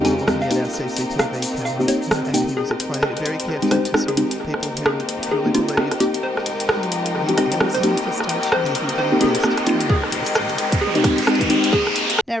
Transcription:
Already playing: violin section G#3 C4 D#4 G4, string section F4 A#4 D#5 G5
0.05 synth stab F2 G#3 C4 D#4 G4, synth pluck G#5, open hi-hat, shaker
0.18 shaker
0.28 synth stab F2 G#3 C4 D#4 G4, cross-stick, shaker
0.41 synth pluck F5, shaker
0.50 synth stab A#3 C4 D#4 G4, violin section A#3 C4, string section C4, open hi-hat, shaker
0.64 shaker
0.73 shaker
0.88 shaker
0.97 open hi-hat, shaker
1.10 shaker
1.19 synth pluck F5, cross-stick, shaker
1.33 shaker
1.42 open hi-hat, shaker
1.56 shaker
1.65 synth pluck F5, shaker
1.79 synth stab A#3 C4 D#4 G4, shaker
1.88 synth stab A#3 C4 D#4 G4, synth pluck C#5, open hi-hat, shaker
2.02 shaker
2.11 cross-stick, shaker
2.25 shaker
2.34 synth stab A#3 C4 D#4 G4, synth pluck G5, open hi-hat, shaker
2.48 shaker
2.57 sub bass F1, violin section G#3 C4 D#4 G4, synth pluck G#4, string section A#4, riser
2.71 cross-stick
2.79 sub bass F1, open hi-hat
2.94 sub bass F1, closed hi-hat
3.03 cross-stick
3.17 closed hi-hat
3.25 sub bass F1, open hi-hat
3.40 closed hi-hat
3.62 synth stab G#3 C4 D#4 G4, open hi-hat
3.71 sub bass C2, synth stab G#3 C4 D#4 G4, synth pluck C5, cross-stick, open hi-hat
3.85 closed hi-hat
3.94 synth stab G#3 C4 D#4 G4, cross-stick
4.08 sub bass F1, synth pluck G#4, closed hi-hat
4.17 sub bass G#1, synth stab G#3 C4 D#4 G4, open hi-hat
4.31 closed hi-hat
4.40 violin section A#3 C4
4.54 cross-stick
4.63 sub bass G#1, string section D#5, open hi-hat
4.77 sub bass G#1, closed hi-hat
4.83 synth pluck G#4, string section G5, cross-stick
5.00 closed hi-hat
5.08 sub bass G#1, open hi-hat
5.23 closed hi-hat
5.31 synth pluck G#4
5.46 synth stab A#3 C4 D#4 G4
5.54 synth stab A#3 C4 D#4 G4, synth pluck F4, open hi-hat
5.69 closed hi-hat
5.77 synth stab A#3 C4 D#4 G4, cross-stick
5.91 cross-stick, closed hi-hat
6.00 synth stab A#3 C4 D#4 G4, synth pluck G4, open hi-hat
6.14 sub bass G#1, closed hi-hat
6.23 sub bass F1, violin section G#3 C4, synth pluck C5
6.37 cross-stick
6.46 sub bass F1, open hi-hat
6.60 sub bass F1, closed hi-hat
6.69 cross-stick
6.83 closed hi-hat
6.92 sub bass F1, open hi-hat
7.06 closed hi-hat
7.29 synth stab G#3 C4 D#4 G4, open hi-hat
7.37 sub bass C2, synth stab G#3 C4 D#4 G4, synth pluck D#5, cross-stick, open hi-hat
7.52 closed hi-hat
7.60 synth stab G#3 C4 D#4 G4, cross-stick
7.74 sub bass F1, synth pluck C5, closed hi-hat
7.83 sub bass C2, violin section A#3, synth stab A#3 C4 D#4 G4, open hi-hat
7.97 closed hi-hat
8.20 cross-stick
8.29 sub bass C2, open hi-hat
8.43 sub bass C2, closed hi-hat
8.52 synth pluck C5, cross-stick
8.66 closed hi-hat
8.75 sub bass C2, open hi-hat
8.89 closed hi-hat
8.98 synth pluck C5
9.12 synth stab A#3 C4 D#4 G4
9.21 synth stab A#3 C4 D#4 G4, synth pluck G#4, open hi-hat
9.35 closed hi-hat
9.44 synth stab A#3 C4 D#4 G4, cross-stick
9.57 cross-stick, closed hi-hat
9.67 synth stab A#3 C4 D#4 G4, synth pluck F4, open hi-hat
9.80 sub bass C2, closed hi-hat
9.90 violin section G#3, synth pluck G#4, kick
10.03 cross-stick
10.12 sub bass F1, open hi-hat
10.26 sub bass F1, closed hi-hat
10.35 cross-stick
10.49 closed hi-hat
10.58 sub bass F1, open hi-hat
10.72 kick, closed hi-hat
10.81 synth pluck G#4
10.95 synth stab G#3 C4 D#4 G4, open hi-hat
11.04 sub bass C2, synth stab G#3 C4 D#4 G4, kick, cross-stick, open hi-hat
11.18 closed hi-hat
11.27 synth stab G#3 C4 D#4 G4, cross-stick
11.41 kick, closed hi-hat
11.50 sub bass G#1, synth stab G#3 C4 D#4 G4, open hi-hat
11.64 closed hi-hat
11.73 violin section A#3, synth pluck G#4, kick
11.87 cross-stick
11.96 sub bass G#1, open hi-hat
12.10 sub bass G#1, closed hi-hat

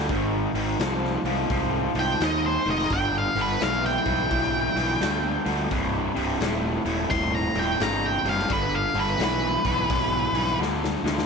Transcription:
Already playing: fingered electric bass D2, lead electric guitar G5
0.09 fingered electric bass G#1, overdriven electric guitar G#2 D#3, kick, open hi-hat
0.54 fingered electric bass G#1, overdriven electric guitar G#2 D#3, open hi-hat
0.79 fingered electric bass C2, overdriven electric guitar G#2 F3, snare, open hi-hat
1.04 snare
1.23 fingered electric bass C2, overdriven electric guitar G#2 F3, open hi-hat
1.50 fingered electric bass C2, overdriven electric guitar G#2 F3, kick, open hi-hat
1.95 fingered electric bass C2, overdriven electric guitar G#2 F3, open hi-hat
1.99 lead electric guitar G5
2.20 fingered electric bass D#2, overdriven electric guitar G#2 D#3, lead electric guitar D#5, snare, open hi-hat
2.46 lead electric guitar C5
2.65 fingered electric bass F1, overdriven electric guitar G#2 D#3, open hi-hat
2.70 lead electric guitar D#5
2.79 snare
2.90 fingered electric bass G1, overdriven electric guitar G2 D3, lead electric guitar G5, kick, open hi-hat
3.18 lead electric guitar F5
3.35 fingered electric bass G1, overdriven electric guitar G2 D3, open hi-hat
3.41 lead electric guitar B4
3.60 fingered electric bass B1, overdriven electric guitar G2 E3, lead electric guitar F5, snare, open hi-hat
3.84 lead electric guitar G5, snare
4.05 fingered electric bass B1, overdriven electric guitar G2 E3, kick, open hi-hat
4.31 fingered electric bass B1, overdriven electric guitar G2 E3, kick, open hi-hat
4.75 fingered electric bass B1, overdriven electric guitar G2 E3, open hi-hat
5.00 fingered electric bass D2, overdriven electric guitar G2 D3, snare, open hi-hat
5.45 fingered electric bass D2, overdriven electric guitar G2 D3, open hi-hat
5.70 fingered electric bass C1, overdriven electric guitar C2 G2, kick, open hi-hat
6.15 fingered electric bass C1, overdriven electric guitar C2 G2, open hi-hat
6.40 fingered electric bass D#1, overdriven electric guitar C2 A2, snare, open hi-hat
6.85 fingered electric bass D#1, overdriven electric guitar C2 A2, open hi-hat
7.10 fingered electric bass D#1, overdriven electric guitar C2 A2, lead electric guitar C6, kick, open hi-hat
7.35 lead electric guitar A#5
7.55 fingered electric bass D#1, overdriven electric guitar C2 A2, open hi-hat
7.59 lead electric guitar G5
7.79 fingered electric bass G1, overdriven electric guitar C2 G2, lead electric guitar A#5, snare, open hi-hat
8.06 lead electric guitar G5
8.23 fingered electric bass F#1, overdriven electric guitar C2 G2, open hi-hat
8.29 lead electric guitar F5
8.39 snare
8.49 fingered electric bass G1, overdriven electric guitar G2 D3, kick, open hi-hat
8.53 lead electric guitar B4
8.75 lead electric guitar F5
8.93 fingered electric bass G1, overdriven electric guitar G2 D3, open hi-hat
9.00 lead electric guitar B4
9.19 fingered electric bass B1, overdriven electric guitar G2 E3, snare, open hi-hat
9.24 lead electric guitar B4
9.64 fingered electric bass B1, overdriven electric guitar G2 E3, kick, open hi-hat
9.90 fingered electric bass B1, overdriven electric guitar G2 E3, kick, open hi-hat
10.33 fingered electric bass B1, overdriven electric guitar G2 E3, open hi-hat
10.58 fingered electric bass D2, overdriven electric guitar G2 D3, snare
10.84 snare
11.03 fingered electric bass D2, overdriven electric guitar G2 D3, snare
11.18 snare

